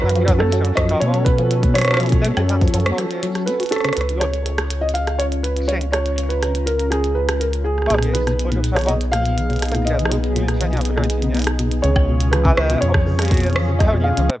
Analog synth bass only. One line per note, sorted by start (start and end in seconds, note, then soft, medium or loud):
0.03 0.72 F#2 medium
0.77 0.95 F#2 loud
1.02 2.32 B2 medium
2.37 2.69 F#2 medium
2.74 2.92 F#2 loud
3.97 7.88 C#2 medium
7.90 11.81 B1 medium
11.84 12.52 C#2 loud
12.57 12.76 C#2 loud
12.82 14.12 F2 medium
14.17 14.30 C#2 loud